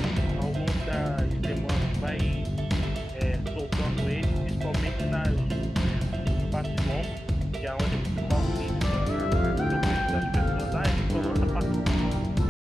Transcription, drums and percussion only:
0.04 snare, closed hi-hat
0.16 kick, closed hi-hat, tambourine
0.29 closed hi-hat
0.42 closed hi-hat, tambourine
0.54 closed hi-hat
0.68 kick, snare, clap, closed hi-hat, tambourine
0.80 closed hi-hat
0.93 closed hi-hat, tambourine
1.06 closed hi-hat
1.18 kick, closed hi-hat
1.31 closed hi-hat
1.44 closed hi-hat, tambourine
1.57 closed hi-hat
1.69 kick, snare, clap, closed hi-hat, tambourine
1.82 closed hi-hat
1.94 closed hi-hat, tambourine
2.07 closed hi-hat
2.19 kick, closed hi-hat, tambourine
2.33 closed hi-hat
2.45 closed hi-hat, tambourine
2.58 closed hi-hat
2.71 kick, snare, clap, closed hi-hat, tambourine
2.83 closed hi-hat
2.96 closed hi-hat, tambourine
3.09 closed hi-hat
3.21 kick, closed hi-hat
3.34 closed hi-hat
3.47 closed hi-hat
3.59 closed hi-hat
3.72 kick, snare, clap, closed hi-hat, tambourine
3.85 closed hi-hat
3.98 closed hi-hat, tambourine
4.11 closed hi-hat
4.23 kick, closed hi-hat, tambourine
4.36 closed hi-hat
4.49 closed hi-hat, tambourine
4.61 closed hi-hat
4.74 kick, snare, clap, closed hi-hat, tambourine
4.87 closed hi-hat
5.00 closed hi-hat, tambourine
5.13 closed hi-hat
5.25 kick, closed hi-hat, tambourine
5.38 closed hi-hat
5.50 closed hi-hat, tambourine
5.63 closed hi-hat
5.76 kick, snare, clap, closed hi-hat, tambourine
5.89 closed hi-hat
6.01 closed hi-hat, tambourine
6.15 closed hi-hat
6.27 kick, closed hi-hat, tambourine
6.40 closed hi-hat
6.52 closed hi-hat, tambourine
6.65 closed hi-hat
6.77 kick, snare, clap, closed hi-hat, tambourine
6.91 closed hi-hat
7.03 closed hi-hat, tambourine
7.17 closed hi-hat
7.28 kick, closed hi-hat, tambourine
7.41 closed hi-hat
7.54 closed hi-hat, tambourine
7.67 closed hi-hat
7.80 kick, snare, clap, closed hi-hat, tambourine
7.92 closed hi-hat
8.04 closed hi-hat, tambourine
8.18 closed hi-hat
8.30 kick, closed hi-hat, crash, tambourine
8.43 closed hi-hat
8.56 closed hi-hat, tambourine
8.68 closed hi-hat
8.81 kick, snare, clap, closed hi-hat, tambourine
8.94 closed hi-hat
9.06 closed hi-hat, tambourine
9.20 closed hi-hat
9.31 kick, closed hi-hat, tambourine
9.45 closed hi-hat
9.57 closed hi-hat
9.70 closed hi-hat
9.83 kick, snare, clap, closed hi-hat, tambourine
9.96 closed hi-hat
10.08 closed hi-hat, tambourine
10.22 closed hi-hat
10.33 kick, closed hi-hat, tambourine
10.47 closed hi-hat
10.59 closed hi-hat, tambourine
10.72 closed hi-hat
10.84 kick, snare, clap, closed hi-hat, tambourine
10.98 closed hi-hat
11.10 closed hi-hat, tambourine
11.24 closed hi-hat
11.35 kick, closed hi-hat, tambourine
11.49 closed hi-hat
11.61 closed hi-hat, tambourine
11.74 closed hi-hat
11.86 kick, snare, clap, closed hi-hat, tambourine
11.99 closed hi-hat
12.11 closed hi-hat, tambourine
12.25 closed hi-hat
12.37 kick, closed hi-hat, tambourine

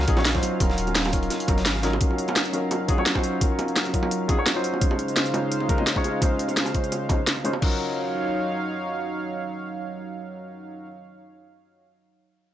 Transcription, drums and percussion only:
0.08 kick, closed hi-hat
0.17 snare, high bongo
0.25 snare, closed hi-hat
0.35 kick, snare
0.43 closed hi-hat, high bongo
0.60 kick, closed hi-hat, high bongo
0.70 snare
0.78 closed hi-hat
0.87 closed hi-hat, high bongo
0.95 snare, closed hi-hat
1.05 snare, closed hi-hat, high bongo
1.13 kick, closed hi-hat
1.23 closed hi-hat
1.30 snare, closed hi-hat, high bongo
1.40 closed hi-hat
1.48 kick, closed hi-hat, high bongo
1.58 snare, closed hi-hat
1.65 snare, closed hi-hat
1.75 snare, high bongo
1.83 snare, closed hi-hat
1.93 high bongo
2.01 kick, closed hi-hat
2.11 high bongo
2.18 closed hi-hat
2.28 closed hi-hat, high bongo
2.36 snare, closed hi-hat
2.45 closed hi-hat
2.53 closed hi-hat, high bongo
2.71 closed hi-hat, high bongo
2.88 kick, closed hi-hat
2.98 high bongo
3.06 snare, closed hi-hat
3.15 kick, high bongo
3.24 closed hi-hat
3.41 kick, closed hi-hat, high bongo
3.59 closed hi-hat, high bongo
3.68 closed hi-hat
3.76 snare, closed hi-hat
3.85 closed hi-hat, high bongo
3.94 kick, closed hi-hat
4.03 high bongo
4.11 closed hi-hat
4.29 kick, closed hi-hat, high bongo
4.46 snare, closed hi-hat, high bongo
4.64 closed hi-hat
4.74 high bongo
4.81 kick, closed hi-hat
4.91 high bongo
4.99 closed hi-hat
5.08 closed hi-hat
5.16 snare, closed hi-hat, high bongo
5.26 closed hi-hat
5.34 closed hi-hat, high bongo
5.52 closed hi-hat
5.60 high bongo
5.69 kick, closed hi-hat
5.78 high bongo
5.87 snare, closed hi-hat
5.96 kick
6.04 closed hi-hat, high bongo
6.22 kick, closed hi-hat, high bongo
6.39 closed hi-hat
6.48 closed hi-hat, high bongo
6.57 snare, closed hi-hat
6.66 closed hi-hat, high bongo
6.74 kick, closed hi-hat
6.84 closed hi-hat
6.92 closed hi-hat, high bongo
7.09 kick, closed hi-hat, high bongo
7.27 snare, closed hi-hat
7.36 high bongo
7.45 closed hi-hat
7.53 high bongo
7.62 kick, crash

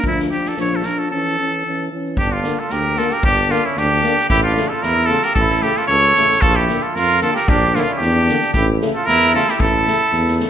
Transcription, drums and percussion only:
0.04 kick
0.19 snare
0.31 snare
0.45 snare
0.57 snare
0.82 snare
2.17 kick
2.43 snare
2.70 snare
2.96 snare
3.10 snare
3.23 kick
3.50 snare
3.77 snare
4.03 snare
4.17 snare
4.30 kick
4.57 snare
4.83 snare
5.09 snare
5.22 snare
5.36 kick
5.50 snare
5.62 snare
5.76 snare
5.89 snare
6.16 snare
6.31 snare
6.42 kick
6.68 snare
6.96 snare
7.21 snare
7.36 snare
7.48 kick
7.75 snare
8.01 snare
8.28 snare
8.42 snare
8.54 kick
8.81 snare
9.08 snare
9.48 snare
9.60 kick
9.88 snare
10.13 snare
10.27 snare
10.40 snare

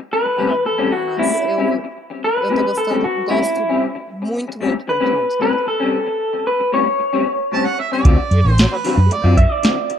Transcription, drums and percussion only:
8.05 kick, closed hi-hat
8.31 closed hi-hat
8.58 snare, closed hi-hat
8.85 open hi-hat
9.11 closed hi-hat
9.37 kick, closed hi-hat
9.63 snare, closed hi-hat
9.90 closed hi-hat

